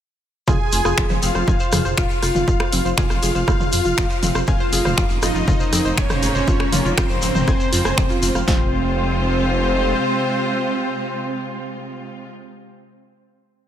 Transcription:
0.48 detuned saw bass F1, synth arpeggio sound F4, supersaw synth G#4, analog polysynth G#5, kick, cross-stick, mid tom, shekere
0.72 detuned saw bass F1, synth arpeggio sound F4, open hi-hat, shekere
0.85 detuned saw bass F1, synth arpeggio sound F4, cross-stick, shekere
0.98 detuned saw bass F1, synth arpeggio sound F4, finger snap, kick, shekere
1.10 detuned saw bass F1, synth arpeggio sound C5, mid tom, shekere
1.22 detuned saw bass F1, synth arpeggio sound C4, supersaw synth F4, analog polysynth F5, open hi-hat, shekere
1.35 detuned saw bass F1, synth arpeggio sound C5, cross-stick, shekere
1.47 detuned saw bass F1, synth arpeggio sound G#5, kick, shekere
1.60 synth arpeggio sound C5, shekere
1.72 detuned saw bass F2, synth arpeggio sound G#4, cross-stick, mid tom, open hi-hat, shekere
1.85 detuned saw bass F1, synth arpeggio sound C5, shekere
1.97 detuned saw bass D#1, synth arpeggio sound F4, supersaw synth F4, analog polysynth F5, finger snap, kick, shekere
2.11 shekere
2.23 detuned saw bass F1, synth arpeggio sound F4, cross-stick, open hi-hat, shekere
2.35 detuned saw bass F1, synth arpeggio sound F4, mid tom, shekere
2.48 detuned saw bass F1, synth arpeggio sound F4, kick, shekere
2.60 synth arpeggio sound C5, finger snap, cross-stick
2.73 detuned saw bass F1, synth arpeggio sound C4, open hi-hat, shekere
2.85 detuned saw bass F1, synth arpeggio sound C5, shekere
2.98 detuned saw bass F1, supersaw synth F4, analog polysynth F5, synth arpeggio sound G#5, finger snap, kick, mid tom, shekere
3.10 detuned saw bass F1, synth arpeggio sound C5, cross-stick, shekere
3.23 detuned saw bass F1, synth arpeggio sound G#4, open hi-hat, shekere
3.35 detuned saw bass F1, synth arpeggio sound C5, shekere
3.48 detuned saw bass F1, synth arpeggio sound F4, kick, cross-stick, shekere
3.60 mid tom, shekere
3.72 detuned saw bass F2, synth arpeggio sound F4, open hi-hat, shekere
3.85 detuned saw bass F1, synth arpeggio sound F4, shekere
3.98 detuned saw bass D#1, synth arpeggio sound F4, finger snap, kick, cross-stick, shekere
4.10 synth arpeggio sound C5, shekere
4.23 detuned saw bass F1, synth arpeggio sound C4, mid tom, open hi-hat, shekere
4.35 detuned saw bass F1, synth arpeggio sound C5, cross-stick, shekere
4.47 detuned saw bass F1, string section G#2 C#3 A#3, supersaw synth F4, analog polysynth F5, synth arpeggio sound G#5, kick, shekere
4.60 synth arpeggio sound C5
4.73 detuned saw bass F1, synth arpeggio sound G#4, open hi-hat, shekere
4.85 detuned saw bass F1, synth arpeggio sound C5, cross-stick, mid tom, shekere
4.97 detuned saw bass F1, synth arpeggio sound F4, finger snap, kick, shekere
5.10 detuned saw bass F1, shekere
5.22 detuned saw bass F1, supersaw synth D#4, synth arpeggio sound F4, analog polysynth D#5, cross-stick, open hi-hat, shekere
5.35 detuned saw bass F1, synth arpeggio sound F4, shekere
5.48 detuned saw bass F1, synth arpeggio sound F4, kick, mid tom, shekere
5.60 synth arpeggio sound C5, shekere
5.73 detuned saw bass F2, synth arpeggio sound C4, cross-stick, open hi-hat, shekere
5.85 detuned saw bass F1, synth arpeggio sound C5, shekere
5.98 detuned saw bass D#1, supersaw synth C#4, analog polysynth C#5, synth arpeggio sound G#5, finger snap, kick, shekere
6.10 synth arpeggio sound C5, cross-stick, mid tom, shekere
6.23 detuned saw bass F1, synth arpeggio sound G#4, open hi-hat, shekere
6.35 detuned saw bass F1, synth arpeggio sound C5, shekere
6.47 detuned saw bass F1, synth arpeggio sound F4, kick, shekere
6.60 finger snap, cross-stick
6.73 detuned saw bass F1, synth arpeggio sound F4, mid tom, open hi-hat, shekere
6.85 detuned saw bass F1, synth arpeggio sound F4, shekere
6.98 detuned saw bass F1, supersaw synth C4, synth arpeggio sound F4, analog polysynth C5, finger snap, kick, cross-stick, shekere
7.10 detuned saw bass F1, synth arpeggio sound C5, shekere
7.22 detuned saw bass F1, synth arpeggio sound C4, open hi-hat, shekere
7.35 detuned saw bass F1, synth arpeggio sound C5, mid tom, shekere
7.48 detuned saw bass F1, synth arpeggio sound G#5, kick, cross-stick, shekere
7.60 synth arpeggio sound C5, shekere
7.72 detuned saw bass F2, synth arpeggio sound F4, open hi-hat, shekere
7.85 detuned saw bass F1, synth arpeggio sound G#5, cross-stick, shekere
7.98 detuned saw bass D#1, synth arpeggio sound C5, finger snap, kick, mid tom, shekere
8.10 synth arpeggio sound F4, shekere
8.22 detuned saw bass F1, synth arpeggio sound F4, open hi-hat, shekere
8.35 detuned saw bass F1, synth arpeggio sound F5, cross-stick, shekere
8.48 detuned saw bass F1, supersaw synth C4, string section F4, synth arpeggio sound F4, analog polysynth C5, kick, snare

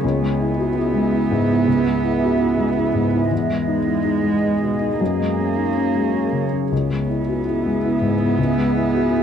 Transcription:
Already playing: ambient pad G#4
0.02 upright piano C#2, cello B3, ambient pad B3 E5
0.22 upright piano G#3
0.40 upright piano E4
0.58 upright piano F#4
0.76 upright piano E4
0.94 upright piano G#3
1.12 upright piano E4
1.31 upright piano G#2
1.50 upright piano E4
1.67 upright piano C#2
1.85 upright piano G#3
2.03 upright piano E4
2.22 upright piano F#4
2.40 upright piano E4
2.58 upright piano G#3
2.77 upright piano E4
2.94 upright piano G#2
3.13 upright piano E4
3.31 upright piano E2, cello G#3, ambient pad G#4 D#5
3.49 upright piano G#3
3.67 upright piano D#4
3.86 upright piano E4
4.04 upright piano D#4
4.24 upright piano G#3
4.43 upright piano D#4
4.62 upright piano B2
4.81 upright piano D#4
5.00 upright piano F#2, cello A#3, ambient pad A#3 C#5
5.20 upright piano G#3
5.39 upright piano C#4
5.57 upright piano D#4
5.76 upright piano C#4
5.95 upright piano G#3
6.14 upright piano C#4
6.32 upright piano C#3
6.53 upright piano C#4
6.71 upright piano C#2, ambient pad B3 G#4 E5, cello B3
6.90 upright piano G#3
7.09 upright piano E4
7.27 upright piano F#4
7.46 upright piano E4
7.65 upright piano G#3
7.84 upright piano E4
8.01 upright piano G#2
8.20 upright piano E4
8.38 upright piano C#2
8.58 upright piano G#3
8.75 upright piano E4
8.94 upright piano F#4
9.11 upright piano E4

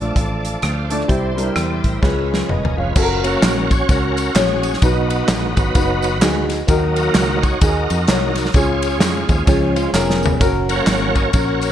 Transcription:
Already playing: fingered electric bass A#1, tonewheel organ F3 A3 D4 A4, grand piano F4, string section D5 F5 A5 D6
0.16 fingered electric bass A1, kick, closed hi-hat
0.45 closed hi-hat
0.62 fingered electric bass D2, tonewheel organ C5 F5, cross-stick, closed hi-hat
0.90 grand piano A3 D4 F4 D5, tonewheel organ A4 D5, closed hi-hat
1.01 cross-stick
1.08 fingered electric bass C2, grand piano C3 G3 C4 E4 C5, tonewheel organ G3 C4 E4 C5, string section C5 E5 G5 C6, kick, closed hi-hat
1.36 grand piano G3 C4 D4 A#4, closed hi-hat
1.42 grand piano E4
1.56 fingered electric bass E2, tonewheel organ A4 D5, cross-stick, closed hi-hat
1.84 fingered electric bass A1, tonewheel organ A#4 E5, kick, closed hi-hat
2.01 fingered electric bass C#2, grand piano C#3 G#3 C#4 F4 B4, tonewheel organ G#3 C#4 E4 B4, string section C#5 F5 G#5 B5, kick, snare
2.07 tonewheel organ F4
2.34 snare
2.49 fingered electric bass E1, tonewheel organ A#4 D#5, grand piano B4 D#5, mid tom
2.65 floor tom
2.76 fingered electric bass F1, tonewheel organ F4 B4, grand piano C#5 F5
2.96 fingered electric bass F#1, grand piano C#4 F#4 A4, kick, crash, tambourine
3.02 grand piano A#4
3.23 tonewheel organ F#3 A#3 C#4 F#4 A#4, ride, tambourine
3.43 fingered electric bass A#1, snare, clap, ride, tambourine
3.71 tonewheel organ C#5, kick, ride, tambourine
3.89 fingered electric bass C#2, grand piano C#4 F#4 C#5, tonewheel organ C#4 F#4 A#4, kick, ride, tambourine
4.17 ride, tambourine
4.35 fingered electric bass A#1, grand piano C#4 F#4 C#5, tonewheel organ C#4 G#4, snare, clap, ride, tambourine
4.63 ride, tambourine
4.73 tonewheel organ G#4, snare
4.82 fingered electric bass B1, grand piano B2 D#4 F#4 B4, tonewheel organ B3 D#4 F#4, kick, ride, tambourine
5.10 ride, tambourine
5.28 fingered electric bass A#1, snare, clap, ride, tambourine
5.56 fingered electric bass G#1, tonewheel organ F#3 B3 D#4 F#4 B4, kick, ride, tambourine
5.75 fingered electric bass F#1, grand piano D#4 F#4 B4, kick, ride, tambourine
6.02 ride, tambourine
6.21 fingered electric bass D2, grand piano D#4 F#4 G#4, snare, clap, ride, tambourine
6.50 snare, ride, tambourine
6.67 fingered electric bass D#2, grand piano D#3 D#4 F#4 A#4, tonewheel organ F#3 A#3 D#4, kick, ride, tambourine
6.96 tonewheel organ D#4 F#4 A#4, ride, tambourine
7.15 fingered electric bass C#2, snare, clap, ride, tambourine
7.42 tonewheel organ C#5, kick, ride, tambourine
7.61 fingered electric bass D#2, grand piano D#4 F#4 G#4, tonewheel organ D#4 F#4 A#4, kick, ride, tambourine
7.90 fingered electric bass F2, ride, tambourine
8.08 fingered electric bass C2, grand piano D#4 F#4 C#5, snare, clap, ride, tambourine
8.35 tonewheel organ A#4, snare, ride, tambourine
8.45 snare
8.54 fingered electric bass C#2, grand piano C#3 C#4 F4 G#4, tonewheel organ F4 G#4 C#5, kick, ride, tambourine
8.82 ride, tambourine
9.01 fingered electric bass F2, snare, clap, ride, tambourine
9.29 fingered electric bass D#2, tonewheel organ F3 G#3 C#4, kick, ride, tambourine
9.47 fingered electric bass C#2, clean electric guitar F3 C#4, grand piano C#4 F4 G#4, kick, ride, tambourine
9.76 clean electric guitar G#3 F4, ride, tambourine
9.93 fingered electric bass F1, clean electric guitar B3 G#4, grand piano C#4 F4 A#4, snare, clap, tambourine
10.10 snare
10.23 floor tom, tambourine
10.40 fingered electric bass F#1, grand piano C#4 F#4 A#4, kick, ride, tambourine
10.69 tonewheel organ F#3 A#3 C#4 A#4 C#5 F#5, ride, tambourine
10.87 fingered electric bass G#1, snare, clap, ride, tambourine
11.15 tonewheel organ D#5, kick, ride, tambourine
11.33 fingered electric bass A#1, grand piano C#4 F#4 A#4, tonewheel organ F#4 A#4 C#5, kick, ride, tambourine
11.61 ride, tambourine

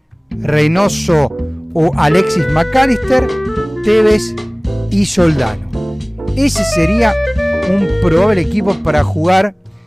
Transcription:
0.31 upright bass A1
0.75 grand piano C4 E4 F#4 A4, muted upright bass stroke
0.85 upright bass D2
1.30 grand piano B3 D4 F#4 B4, muted upright bass stroke
1.39 upright bass E2
1.83 upright bass C#2
1.93 upright bass D2
2.11 grand piano C4 E4 F#4 A4, clarinet A4
2.39 clarinet B4
2.48 upright bass G1, kick, open hi-hat
2.75 clarinet B4, closed hi-hat
2.92 open hi-hat
3.02 upright bass D2, clarinet G4, kick, open hi-hat
3.18 grand piano B3 D4 F#4 A4, kick
3.29 cross-stick, closed hi-hat
3.45 upright bass A#1, clarinet A4, open hi-hat
3.56 upright bass B1, grand piano C#4 D4 F4 A4, clarinet A4, kick, open hi-hat
3.75 clarinet F4
3.84 closed hi-hat
3.99 grand piano D4 E4 F4 G#4, open hi-hat
4.11 upright bass A#1, kick, open hi-hat
4.37 cross-stick, closed hi-hat
4.64 upright bass A1, grand piano C4 E4 G4 B4, kick, open hi-hat
4.91 closed hi-hat
5.06 muted upright bass stroke, open hi-hat
5.18 upright bass E1, kick, open hi-hat
5.28 snare
5.35 grand piano C4 E4 G4 B4, snare
5.46 cross-stick, closed hi-hat
5.73 upright bass D2, grand piano C4 E4 F4 A4, kick, open hi-hat
6.00 upright bass A1, closed hi-hat
6.18 grand piano B3 D4 F4 A4
6.28 upright bass G1, kick, open hi-hat
6.55 clarinet E5, cross-stick, closed hi-hat
6.72 clarinet D#5, open hi-hat
6.82 upright bass C2, kick, open hi-hat
6.98 clarinet D5
7.09 closed hi-hat
7.25 clarinet C5, open hi-hat
7.35 upright bass D#2, clarinet D5, kick, open hi-hat
7.53 grand piano A#3 D4 D#4 G4
7.62 upright bass G1, cross-stick, closed hi-hat
7.78 grand piano A#3 C4 D#4 G#4, clarinet A#4, open hi-hat
7.89 upright bass G#1, kick, open hi-hat
8.16 upright bass G1, closed hi-hat
8.33 open hi-hat
8.43 upright bass D#2, kick, open hi-hat
8.60 grand piano A#3 C4 D#4 F#4
8.70 cross-stick, closed hi-hat
8.86 grand piano A3 B3 D4 F#4, open hi-hat
8.97 upright bass G2, kick, open hi-hat
9.24 closed hi-hat

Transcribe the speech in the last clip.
Reynoso o Alexis McAllister, Tevez y Soldano. Ese sería un probable equipo para jugar